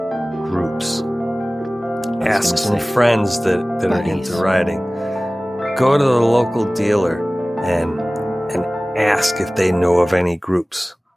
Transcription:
Already playing: F2 A4 D5 E5 A5
0.11 D#2 G5
0.33 G4
0.56 A#2 C5 F5
0.76 A#2
0.98 G4
1.20 C5 F5
1.40 G5
1.60 G4
1.81 C5 F5
2.02 A#2
2.23 G4
2.45 C5 F5
2.64 G5
2.84 G4
3.05 C5 F5
3.28 A#2
3.48 G4
3.69 C5 F5
3.90 C2 A5
4.11 A4
4.33 G2 C5 E5
4.54 G2
4.74 A4
4.96 C5 E5
5.15 A5
5.39 A4
5.59 C5 E5 E6 A6
5.65 C7 D7
5.79 G2
6.00 A4
6.19 C5 E5
6.38 A#1 A5
6.60 A4
6.78 C5 D5
6.99 F2
7.19 A4
7.39 C5 D5
7.57 D2 A5
7.78 A4
7.97 A2 C5 F5
8.15 A2
8.36 A4
8.57 C5 F5
8.74 A5
8.95 A4
9.15 C5 F5 F6 A6
9.21 C7 D7
9.35 A2
9.55 A4
9.72 C5 F5
9.93 A5
10.14 A4

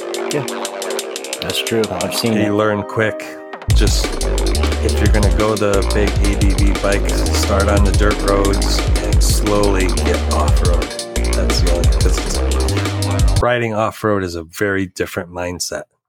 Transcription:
Already playing: G#1 A#3 F4 G4 D5
0.14 closed hi-hat
0.31 kick, closed hi-hat
0.48 G2, closed hi-hat
0.65 kick, closed hi-hat
0.82 closed hi-hat
0.90 closed hi-hat
0.99 C2 C4 D#4 D#5, kick, closed hi-hat
1.16 C2, kick, closed hi-hat
1.24 closed hi-hat
1.33 kick, closed hi-hat
1.50 kick, closed hi-hat
1.67 kick, closed hi-hat
1.84 kick, closed hi-hat
2.01 C2, kick, closed hi-hat
2.18 kick, closed hi-hat
2.26 closed hi-hat
3.53 high tom
3.62 mid tom
3.70 G1 A#3 F4 G4 D5, kick, closed hi-hat
3.79 tambourine
3.87 kick, closed hi-hat, tambourine
3.96 closed hi-hat
4.04 snare, closed hi-hat
4.13 cross-stick, tambourine
4.21 G1, closed hi-hat, tambourine
4.38 closed hi-hat
4.46 tambourine
4.55 D2, closed hi-hat, tambourine
4.63 snare
4.72 snare, closed hi-hat
4.89 closed hi-hat, tambourine
4.97 closed hi-hat
5.06 kick, closed hi-hat
5.14 closed hi-hat, tambourine
5.23 kick, cross-stick, closed hi-hat, tambourine
5.31 closed hi-hat
5.40 snare, closed hi-hat
5.48 cross-stick, tambourine
5.57 closed hi-hat, tambourine
5.74 A#1, cross-stick, closed hi-hat
5.82 tambourine
5.90 closed hi-hat, tambourine
6.07 snare, closed hi-hat
6.16 kick
6.24 snare, closed hi-hat, tambourine
6.33 closed hi-hat
6.41 G#1 C4 D#4 G#4 D#5, kick, closed hi-hat
6.50 tambourine
6.58 kick, closed hi-hat, tambourine
6.67 closed hi-hat
6.75 snare, closed hi-hat
6.84 cross-stick, tambourine
6.92 G#1, closed hi-hat, tambourine
7.09 closed hi-hat
7.18 tambourine
7.26 D#2, closed hi-hat, tambourine
7.35 snare
7.43 snare, closed hi-hat
7.60 closed hi-hat, tambourine
7.69 closed hi-hat
7.77 kick, closed hi-hat
7.85 closed hi-hat, tambourine
7.94 kick, cross-stick, closed hi-hat, tambourine
8.02 closed hi-hat
8.11 D#1, snare, closed hi-hat
8.19 cross-stick, tambourine
8.28 closed hi-hat, tambourine
8.45 G#1, cross-stick, closed hi-hat
8.53 tambourine
8.62 closed hi-hat, tambourine
8.79 snare, closed hi-hat
8.87 kick
8.96 snare, closed hi-hat, tambourine
9.04 closed hi-hat
9.13 G1 A#3 F4 G4 D5, kick, closed hi-hat
9.21 tambourine
9.30 kick, closed hi-hat, tambourine
9.38 closed hi-hat
9.46 snare, closed hi-hat
9.55 cross-stick, tambourine
9.63 G1, closed hi-hat, tambourine
9.80 closed hi-hat
9.89 tambourine
9.97 D2, closed hi-hat, tambourine
10.06 snare
10.14 snare, closed hi-hat
10.31 closed hi-hat, tambourine
10.40 closed hi-hat
10.48 kick, closed hi-hat
10.57 closed hi-hat, tambourine
10.65 kick, cross-stick, closed hi-hat, tambourine
10.74 closed hi-hat
10.82 snare, closed hi-hat
10.90 cross-stick, tambourine
10.99 closed hi-hat, tambourine
11.16 A#1, cross-stick, closed hi-hat
11.24 tambourine
11.33 closed hi-hat, tambourine
11.50 snare, closed hi-hat
11.58 kick
11.67 snare, closed hi-hat, tambourine
11.75 closed hi-hat
11.84 C2 C4 D#4 D#5, kick, closed hi-hat
11.92 tambourine
12.01 kick, closed hi-hat, tambourine
12.09 closed hi-hat
12.18 snare, closed hi-hat
12.26 cross-stick, tambourine
12.35 C2, closed hi-hat, tambourine
12.51 closed hi-hat
12.60 tambourine
12.68 G2, closed hi-hat, tambourine
12.77 snare
12.85 snare, closed hi-hat
13.02 closed hi-hat, tambourine
13.11 closed hi-hat
13.19 kick, closed hi-hat
13.28 closed hi-hat, tambourine
13.36 kick, cross-stick, closed hi-hat, tambourine

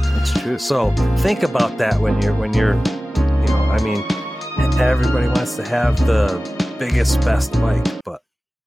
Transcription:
Already playing: C#2 A#3 F4 G#4 A#4 F5
0.03 F6, closed hi-hat
0.35 snare, closed hi-hat
0.65 closed hi-hat
0.84 G#1
0.97 A#1 C#3 F3 G#3 A#3 C4, closed hi-hat
1.28 closed hi-hat
1.45 closed hi-hat
1.60 snare, closed hi-hat
1.91 G#1, closed hi-hat
2.06 C#3 F3 G#3 A#3 C4
2.22 closed hi-hat
2.53 A#1 C#3 F3 G#3 A#3 C4, closed hi-hat
2.85 snare, closed hi-hat
3.13 C#2 D#3 F3 G#3 C4 C#4 F4 D#5, closed hi-hat
3.45 D#3 F3 G#3 C4 C#4 C6, closed hi-hat
3.78 C#6, closed hi-hat
3.95 closed hi-hat
4.10 snare, closed hi-hat
4.41 D#6, closed hi-hat
4.56 C2 D#3 F3 G#3 C4 C#4
4.72 closed hi-hat
5.02 D#3 F3 G#3 C4 C#4 F6, closed hi-hat
5.35 snare, closed hi-hat
5.65 closed hi-hat
5.83 C2
5.97 C#2 D#3 F3 G#3 C4 C#4, closed hi-hat
6.28 closed hi-hat
6.45 closed hi-hat
6.60 snare, closed hi-hat
6.91 C2, open hi-hat
7.08 D#3 F3 G#3 C4 C#4
7.22 closed hi-hat
7.51 A#1 D#3 F3 G#3 C4 C#4, closed hi-hat
7.85 snare, closed hi-hat

